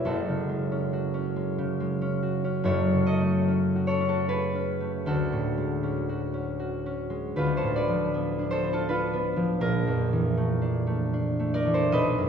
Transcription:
Already playing: B2 G#3 G#4 E5 F#5
0.05 F#1 F#2 F#4 A4
0.28 C#3
0.49 G#3
0.72 C#4
0.93 F#4
1.14 C#4
1.36 G#3
1.58 C#3
1.80 G#3
2.02 C#4
2.23 F#4
2.44 C#4
2.64 F#1 F#2 A4 C#5
2.94 C#3
3.07 A4 D#5
3.20 A3
3.48 C#4
3.76 F#4
3.87 A4 C#5
4.01 C#4
4.09 F#4 A4
4.28 F#4 G#4 B4
4.55 C#4
4.81 A3
5.06 D2 F#4 A4
5.33 A2
5.58 G#3
5.83 C#4
6.09 F#4
6.34 C#4
6.60 F#4
6.86 C#4
7.10 G#3
7.36 D2 F4 B4
7.57 A4 C5
7.63 A2
7.76 B4 D5
7.88 F3
8.14 B3
8.39 D4
8.51 A4 C5
8.64 B3
8.73 F4 A4
8.88 D4 F4 B4
9.13 B3
9.36 F3
9.61 A#1 F4 A#4
9.87 F2
10.13 E3
10.37 A3
10.62 D4
10.87 A3
11.14 D4
11.40 A3
11.54 A#4 D5
11.66 E3
11.74 A4 C5
11.92 B1 B4 D#5
12.18 F#2

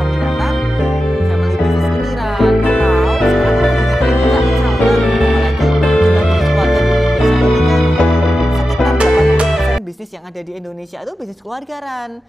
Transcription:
Already playing: A#3 A#4 C5 D#5 G5 C6
0.00 D2 D#4 G4
0.20 A#3 C4 D#4 G4
0.39 C2
0.62 A#1
0.78 D2 D3 A3 C4 D4 F4 G4 A4 D5 C6
0.85 G4
1.02 C4 A4
1.20 F2
1.59 E2 E3 B3 D4 E4 G#4 E5 B5
1.81 B3 D4 E4 G#4
2.00 G#1 D4 B4
2.22 G#4 E5
2.39 A1 A2 A3 C4 E4 G4 A4 E5 G5
2.62 A3 C4 E4 G4 A4 A#4
2.69 B4
2.80 C2
3.04 E5
3.20 G1 G2 B3 E4 F4 G4 A4 B4 D5 B5
3.43 A1 B3 F4 G4 A4 E5
3.60 B1 F4 B4 D5
4.00 C2 C3 B3 C4 E4 G4 B4 C5 B5 C6
4.22 B3 C4 E4 G4 A4
4.40 B1 B4
4.64 B4
4.79 A1 A2 A#3 C#4 E4 G4 A4 A#4 G5 A#5 C#6
5.01 A#3 C#4 E4 G4 A4
5.20 C#2 C#4 E4 A4
5.59 D2 D3 A3 C4 D4 F4 A4 F5 C6 D6
5.81 A3 C4 D4 F4 A4 C5
6.01 F2
6.23 E2 E5
6.41 D2 F4 A4 D5
6.62 C2 A3 C4 D4 F4 A4
6.79 A#1
7.18 B1 B2 A3 B3 D#4 F#4 A4 F#5 B5 D#6
7.41 A3 B3 D4 D#4 F#4 A4 B4
7.47 D#4
7.59 D#2
7.98 E2 E3 B3 D4 E4 G#4 B4 E5 B5 D6
8.21 B3 D4 E4 F4 B4
8.27 G#4
8.39 B1 D4 B4
8.62 D5
8.78 C2 C3 B3 C4 E4 G4 B4 G5 B5
9.00 C4 E4 G4 A4 B4 C5, clap
9.19 D2
9.40 E5, clap
9.57 C2 G4 B4 D5

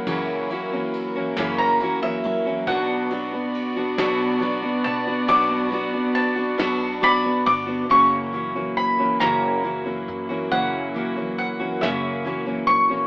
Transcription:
Already playing: F#3 E4 A#4 F#5
0.07 F#2 C#3 E3 A#3 C#4 F#4, kick, ride
0.49 E3 A#3 C#4 F#4, ride
0.72 E3 A#3 C#4 F#4
0.94 ride
1.15 E3 A#3 C#4 F#4
1.37 F#2 C#3 E3 A#3 C#4 F#4, snare, ride
1.58 A#5
1.80 E3 A#3 C#4 F#4, ride
2.02 E3 A#3 C#4 F#4 E5
2.23 F#3, ride
2.45 E3 A#3 C#4 F#4
2.66 B1 B2 F#3 B3 D4 F#4 D5 F#5, kick, ride
3.10 F#3 B3 D4 F#4, ride
3.32 B3 D4 F#4
3.54 ride
3.76 B3 D4 F#4
3.98 B1 B2 F#3 B3 D4 F#4, snare, ride
4.40 F#3 B3 D4 F#4, ride
4.62 B3 D4 F#4
4.84 B2 A5, ride
5.07 B3 D4 F#4
5.28 B1 B2 F#3 B3 D4 F#4 D6, kick, ride
5.70 F#3 B3 D4 F#4, ride
5.93 B3 D4 F#4
6.15 A5, ride
6.36 B3 D4 F#4
6.58 B1 B2 F#3 B3 D4 F#4, snare, ride
7.02 F#3 B3 D4 F#4 D5 B5, kick, ride
7.24 B3 D4 F#4
7.46 G1 D6, ride
7.66 B3 D4 F#4
7.89 F#1 F#2 C#3 E3 F#3 A#3 C#4 E4 F#4 C#6, kick, closed hi-hat
8.33 E3 A#3 C#4 F#4, closed hi-hat
8.55 E3 A#3 C#4 F#4
8.77 B5, closed hi-hat
8.99 E3 A#3 C#4 F#4
9.20 F#1 F#2 C#3 E3 A#3 C#4 F#4 A#5, snare, closed hi-hat
9.63 E3 A#3 C#4 F#4, closed hi-hat
9.85 E3 A#3 C#4 F#4
10.08 F#2, closed hi-hat
10.29 E3 A#3 C#4 F#4
10.51 F#1 F#2 C#3 E3 A#3 C#4 F#4 F#5, kick, closed hi-hat
10.94 E3 A#3 C#4 F#4, closed hi-hat
11.15 E3 A#3 C#4 F#4
11.38 F#5, closed hi-hat
11.60 E3 A#3 C#4 F#4
11.81 F#1 F#2 C#3 E3 A#3 C#4 F#4 E5, snare, closed hi-hat
12.24 E3 A#3 C#4 F#4, closed hi-hat
12.46 E3 A#3 C#4 F#4
12.67 A#1 C#6, closed hi-hat
12.89 E3 A#3 C#4 F#4

